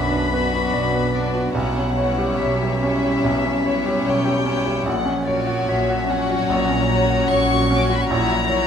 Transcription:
0.00 0.64 B1 soft
0.00 1.55 B1 soft
0.00 0.24 F#2 soft
0.00 0.63 B2 soft
0.00 1.51 F#3 soft
0.00 0.30 B3 soft
0.00 0.12 D4 soft
0.00 0.30 D4 soft
0.00 1.51 D4 soft
0.00 0.31 F#4 soft
0.00 0.53 F#4 soft
0.00 0.30 B4 soft
0.00 0.33 B4 soft
0.00 0.73 D5 soft
0.00 1.11 B5 medium
0.12 0.45 D4 soft
0.31 1.12 B3 soft
0.31 1.12 D4 soft
0.31 1.12 F#4 soft
0.31 1.12 B4 soft
0.31 0.66 B4 soft
0.53 0.86 F#4 soft
0.73 1.45 B1 soft
0.73 1.45 B2 soft
0.73 1.06 D5 soft
0.95 1.27 B4 soft
1.13 1.54 B3 soft
1.13 1.54 D4 soft
1.13 1.47 D4 soft
1.13 1.54 F#4 soft
1.13 1.54 B4 soft
1.13 1.55 D5 soft
1.35 1.55 F#4 soft
1.53 2.29 B1 soft
1.53 3.19 B1 soft
1.53 2.29 B2 soft
1.53 1.94 G3 soft
1.53 4.82 G3 soft
1.53 1.94 C#4 soft
1.53 4.83 C#4 soft
1.53 1.95 E4 soft
1.53 1.95 C#5 soft
1.53 2.38 F#5 medium
1.77 2.10 C#4 soft
1.95 2.79 G3 soft
1.95 2.79 C#4 soft
1.95 2.78 E4 soft
1.95 2.78 C#5 soft
1.95 2.31 C#5 soft
2.18 2.52 G4 soft
2.38 3.13 B1 soft
2.38 3.13 B2 soft
2.38 2.74 C#5 soft
2.38 4.05 E5 medium
2.62 2.95 G4 soft
2.79 3.62 G3 soft
2.79 3.62 C#4 soft
2.79 3.16 C#4 soft
2.79 3.62 E4 soft
2.79 3.62 C#5 soft
3.04 3.36 G4 soft
3.22 3.95 B1 soft
3.22 4.83 B1 soft
3.22 3.96 B2 soft
3.45 3.77 C#4 soft
3.63 4.44 G3 soft
3.63 4.44 C#4 soft
3.63 4.44 E4 soft
3.63 4.44 C#5 soft
3.63 3.98 C#5 soft
3.86 4.18 G4 soft
4.04 4.77 B1 soft
4.04 4.77 B2 soft
4.04 4.39 C#5 soft
4.04 4.86 G5 medium
4.25 4.58 G4 soft
4.45 4.85 G3 soft
4.45 4.85 C#4 soft
4.45 4.78 C#4 soft
4.45 4.86 E4 soft
4.45 4.85 C#5 soft
4.66 4.86 G4 soft
4.86 6.45 A#1 soft
4.86 5.58 A#1 medium
4.86 5.58 A#2 medium
4.86 7.94 F#3 medium
4.86 7.94 C#4 medium
4.86 5.26 F#5 medium
5.05 5.39 C#4 soft
5.26 6.07 F#3 soft
5.26 6.07 C#4 soft
5.26 6.07 F#4 soft
5.26 6.07 C#5 soft
5.26 5.60 C#5 soft
5.26 5.67 D5 medium
5.47 5.80 F#4 soft
5.67 6.39 A#1 soft
5.67 6.40 A#2 soft
5.67 6.01 C#5 soft
5.67 6.09 E5 soft
5.90 6.22 F#4 soft
6.08 6.88 F#3 soft
6.08 6.88 C#4 soft
6.08 6.42 C#4 soft
6.08 6.88 F#4 soft
6.08 6.88 C#5 soft
6.08 6.49 F#5 medium
6.31 6.62 F#4 soft
6.49 7.21 A#1 medium
6.49 8.06 A#1 soft
6.49 7.21 A#2 medium
6.49 7.30 A#5 medium
6.69 7.02 C#4 soft
6.89 7.68 F#3 soft
6.89 7.68 C#4 soft
6.89 7.69 F#4 soft
6.89 7.22 C#5 soft
6.89 7.69 C#5 soft
7.10 7.43 F#4 soft
7.29 8.01 A#1 medium
7.29 8.00 A#2 soft
7.29 7.63 C#5 soft
7.29 7.75 C#6 medium
7.52 7.83 F#4 soft
7.69 8.08 F#3 soft
7.69 8.09 C#4 soft
7.69 8.02 C#4 soft
7.69 8.09 F#4 soft
7.69 8.09 C#5 soft
7.76 7.84 D6 medium
7.83 7.92 C#6 medium
7.90 8.10 F#4 soft
7.90 8.01 B5 medium
8.00 8.09 C#6 medium
8.09 8.67 A#1 medium
8.09 8.67 A#2 medium
8.09 8.48 F#3 soft
8.09 8.67 F#3 medium
8.09 8.48 E4 soft
8.09 8.67 E4 medium
8.09 8.48 F#4 soft
8.09 8.48 C#5 soft
8.09 8.67 A#5 medium
8.30 8.61 E4 soft
8.48 8.67 F#3 soft
8.48 8.67 E4 soft
8.48 8.67 F#4 soft
8.48 8.67 C#5 soft

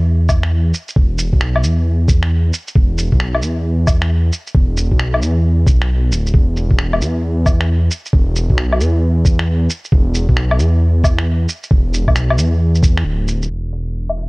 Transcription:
0.00 0.73 E2 medium
0.29 kick loud
0.29 low woodblock medium
0.29 shaker medium
0.43 finger snap loud
0.74 shaker medium
0.88 shaker soft
0.96 1.31 E1 medium
0.96 kick loud
1.18 shaker medium
1.33 1.65 B1 medium
1.33 kick medium
1.41 finger snap loud
1.56 low woodblock medium
1.63 2.52 E2 medium
1.63 shaker medium
2.08 kick loud
2.08 shaker medium
2.23 finger snap loud
2.53 shaker medium
2.68 shaker soft
2.76 3.11 E1 loud
2.76 kick loud
2.98 shaker medium
3.12 3.44 B1 medium
3.12 kick medium
3.20 finger snap loud
3.35 low woodblock medium
3.42 4.31 E2 medium
3.42 shaker medium
3.87 kick loud
3.87 low woodblock medium
3.87 shaker medium
4.02 finger snap loud
4.32 shaker medium
4.47 shaker soft
4.55 4.90 E1 loud
4.55 kick loud
4.77 shaker medium
4.91 5.23 B1 medium
4.91 kick medium
5.00 finger snap loud
5.14 low woodblock medium
5.22 5.68 E2 medium
5.22 shaker medium
5.67 6.13 B1 medium
5.67 kick loud
5.67 shaker medium
5.82 finger snap loud
6.11 6.32 D1 medium
6.11 shaker medium
6.26 shaker soft
6.34 7.02 E1 medium
6.34 kick loud
6.57 shaker soft
6.71 kick medium
6.79 finger snap loud
6.93 low woodblock medium
7.01 7.89 E2 medium
7.01 shaker soft
7.46 kick loud
7.46 low woodblock medium
7.46 shaker soft
7.61 finger snap loud
7.91 shaker soft
8.05 shaker soft
8.13 8.48 E1 loud
8.13 kick loud
8.36 shaker soft
8.50 8.81 B1 medium
8.50 kick medium
8.58 finger snap loud
8.72 low woodblock medium
8.80 9.69 E2 medium
8.80 shaker soft
9.25 kick medium
9.25 shaker soft
9.39 finger snap loud
9.70 shaker medium
9.84 shaker soft
9.92 10.27 E1 loud
9.92 kick loud
10.14 shaker medium
10.29 10.60 B1 medium
10.29 kick medium
10.37 finger snap medium
10.51 low woodblock medium
10.59 11.47 E2 medium
10.59 shaker soft
11.04 kick loud
11.04 low woodblock medium
11.04 shaker medium
11.19 finger snap loud
11.49 shaker medium
11.63 shaker soft
11.71 12.06 E1 loud
11.71 kick loud
11.94 shaker medium
12.08 12.39 B1 medium
12.08 kick medium
12.08 low woodblock soft
12.16 finger snap loud
12.16 shaker soft
12.30 low woodblock medium
12.37 13.04 E2 medium
12.37 shaker medium
12.75 shaker soft
12.83 kick loud
12.83 shaker medium
12.97 finger snap loud
13.04 13.49 D1 medium
13.28 shaker medium
13.42 shaker soft
13.50 14.29 E1 medium
13.73 open hi-hat medium
14.09 low woodblock medium
14.17 open hi-hat medium

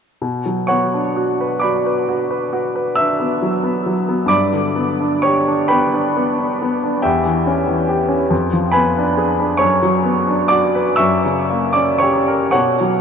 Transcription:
0.22 4.27 B2 soft
0.46 0.83 F#3 soft
0.67 1.07 B3 soft
0.67 1.58 C#5 soft
0.67 1.58 F#5 soft
0.67 1.61 C#6 medium
0.94 1.30 D4 soft
1.16 1.53 F#4 soft
1.41 1.77 B4 soft
1.59 2.94 D5 soft
1.59 2.94 B5 soft
1.59 2.97 D6 soft
1.63 2.00 F#4 soft
1.86 2.22 B4 soft
2.09 2.45 F#4 soft
2.31 2.67 B4 soft
2.53 2.89 F#4 soft
2.75 3.11 B4 soft
2.95 3.34 D4 soft
2.95 4.26 E5 soft
2.95 4.30 E6 medium
3.20 3.55 B3 soft
3.42 3.77 F#3 soft
3.63 3.99 B3 soft
3.86 4.22 F#3 soft
4.09 4.31 B3 soft
4.26 6.99 G2 soft
4.26 5.18 D5 soft
4.26 5.18 B5 soft
4.26 5.22 D6 medium
4.53 4.90 D3 soft
4.76 5.14 B3 soft
5.00 5.38 D4 soft
5.22 5.62 G4 soft
5.22 5.67 C#5 soft
5.22 5.70 C#6 medium
5.48 5.85 D4 soft
5.68 6.08 B3 soft
5.68 7.01 B4 soft
5.68 7.01 G5 soft
5.68 7.04 B5 medium
5.94 6.31 D4 soft
6.17 6.53 B3 soft
6.39 6.75 D4 soft
6.62 6.97 B3 soft
6.84 7.05 D4 soft
7.02 8.27 E2 soft
7.02 7.87 G4 soft
7.02 8.26 E5 soft
7.02 8.30 G5 medium
7.26 7.59 E3 soft
7.47 7.80 C#4 soft
7.67 8.01 E3 soft
7.89 8.23 G4 soft
8.09 8.31 C#4 soft
8.30 9.56 F2 soft
8.53 8.88 F3 soft
8.72 9.10 B3 soft
8.72 9.56 B4 soft
8.72 9.55 G#5 soft
8.72 9.59 B5 medium
8.97 9.31 D4 soft
9.17 9.52 G#4 soft
9.40 9.61 D4 soft
9.57 10.95 F#2 soft
9.57 10.45 C#5 medium
9.57 10.48 C#6 medium
9.82 10.18 F#3 soft
10.04 10.40 B3 soft
10.27 10.65 D4 soft
10.48 10.89 F#4 soft
10.48 10.95 D5 medium
10.48 10.98 D6 medium
10.75 10.99 B4 soft
10.96 12.49 F#2 soft
10.96 11.70 E5 soft
10.96 11.70 C#6 medium
10.96 11.74 E6 medium
11.25 11.65 C#3 soft
11.49 11.90 A#3 soft
11.73 12.17 C#4 soft
11.73 11.98 D5 soft
11.73 12.00 D6 medium
11.98 12.43 G4 soft
11.98 12.49 C#5 soft
11.98 12.50 C#6 medium
12.28 12.54 A#4 soft
12.51 13.01 B2 soft
12.51 13.01 C#5 soft
12.51 13.01 F#5 soft
12.51 13.01 C#6 medium
12.80 13.01 F#3 soft

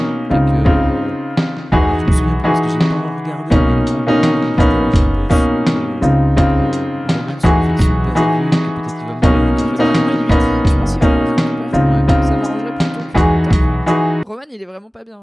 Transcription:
0.00 0.25 B2 medium
0.00 0.25 A#3 medium
0.00 0.25 C#4 medium
0.00 0.25 D#4 loud
0.29 0.86 C#2 loud
0.29 0.63 C#3 medium
0.29 0.63 C4 medium
0.29 0.63 D#4 medium
0.29 0.64 F4 medium
0.65 1.65 C#3 medium
0.65 1.65 C4 medium
0.65 1.65 D#4 medium
0.65 1.65 F4 loud
0.65 kick loud
1.37 snare loud
1.57 snare soft
1.72 2.01 E2 loud
1.72 2.39 E3 medium
1.72 2.39 D#4 medium
1.72 2.39 F#4 medium
1.72 2.40 G#4 loud
1.72 kick medium
2.08 2.36 B1 loud
2.08 kick loud
2.44 3.43 E3 medium
2.44 3.44 D#4 medium
2.44 3.44 F#4 medium
2.44 3.44 G#4 medium
2.81 snare loud
3.50 3.80 B1 loud
3.50 4.01 B2 loud
3.50 4.02 A#3 medium
3.50 4.02 C#4 medium
3.50 4.02 D#4 loud
3.50 kick loud
3.50 closed hi-hat medium
3.87 closed hi-hat soft
3.87 shaker medium
4.06 4.55 B2 medium
4.06 4.55 A#3 medium
4.06 4.55 C#4 medium
4.06 4.55 D#4 loud
4.23 snare loud
4.23 closed hi-hat medium
4.42 snare soft
4.58 4.86 A#1 medium
4.58 5.25 A#3 medium
4.58 5.24 B3 medium
4.58 5.25 C#4 medium
4.58 5.25 D#4 loud
4.58 kick medium
4.58 closed hi-hat soft
4.58 shaker soft
4.93 5.22 F#1 medium
4.93 kick loud
4.93 closed hi-hat loud
5.29 5.96 B2 medium
5.29 5.96 A#3 medium
5.29 5.96 C#4 medium
5.29 5.97 D#4 loud
5.29 kick medium
5.29 shaker medium
5.67 snare loud
5.67 closed hi-hat medium
6.01 6.58 C#2 loud
6.01 6.34 C#3 medium
6.01 6.35 C4 medium
6.01 6.35 D#4 medium
6.01 6.35 F4 medium
6.01 shaker medium
6.36 7.36 C#3 loud
6.36 7.36 C4 medium
6.36 7.37 D#4 medium
6.36 7.37 F4 loud
6.36 kick loud
6.36 closed hi-hat medium
6.73 closed hi-hat soft
6.73 shaker soft
7.09 snare loud
7.09 closed hi-hat medium
7.28 snare soft
7.43 7.72 E2 loud
7.43 8.10 E3 loud
7.43 8.10 D#4 medium
7.43 8.11 F#4 medium
7.43 8.11 G#4 loud
7.43 kick loud
7.43 closed hi-hat soft
7.43 shaker soft
7.79 8.08 B1 loud
7.79 kick loud
7.79 closed hi-hat loud
8.15 9.15 E3 medium
8.15 9.15 D#4 medium
8.15 9.15 F#4 medium
8.15 9.16 G#4 loud
8.15 shaker medium
8.52 snare loud
8.52 closed hi-hat medium
8.88 shaker medium
9.22 9.51 B1 loud
9.22 9.73 B2 loud
9.22 9.73 A#3 medium
9.22 9.74 C#4 medium
9.22 9.74 D#4 loud
9.22 kick loud
9.22 closed hi-hat loud
9.58 closed hi-hat soft
9.58 shaker soft
9.78 10.26 B2 medium
9.78 10.26 A#3 medium
9.78 10.27 C#4 medium
9.78 10.27 D#4 loud
9.94 snare loud
9.94 closed hi-hat medium
10.14 snare soft
10.29 10.58 A#1 loud
10.29 10.96 A#3 medium
10.29 10.96 B3 loud
10.29 10.96 C#4 medium
10.29 10.97 D#4 loud
10.29 kick medium
10.29 closed hi-hat medium
10.29 shaker medium
10.65 10.93 F#1 medium
10.65 kick loud
10.65 closed hi-hat medium
11.01 11.67 B2 medium
11.01 11.68 A#3 medium
11.01 11.68 C#4 medium
11.01 11.68 D#4 loud
11.01 kick medium
11.01 shaker medium
11.38 snare loud
11.38 closed hi-hat medium
11.72 12.29 C#2 loud
11.72 12.06 C#3 medium
11.72 12.06 C4 medium
11.72 12.06 D#4 medium
11.72 12.07 F4 medium
11.72 shaker medium
12.08 13.08 C#3 medium
12.08 13.08 C4 medium
12.08 13.08 D#4 medium
12.08 13.08 F4 loud
12.08 kick loud
12.08 closed hi-hat medium
12.44 shaker medium
12.80 snare loud
12.80 closed hi-hat medium
13.00 snare soft
13.14 13.44 E2 loud
13.14 13.81 E3 loud
13.14 13.82 D#4 medium
13.14 13.82 F#4 medium
13.14 13.82 G#4 loud
13.14 kick medium
13.14 closed hi-hat soft
13.14 shaker soft
13.51 13.79 B1 loud
13.51 kick loud
13.51 closed hi-hat medium
13.86 14.23 E3 medium
13.86 14.23 D#4 medium
13.86 14.23 F#4 medium
13.86 14.23 G#4 loud
13.86 shaker medium

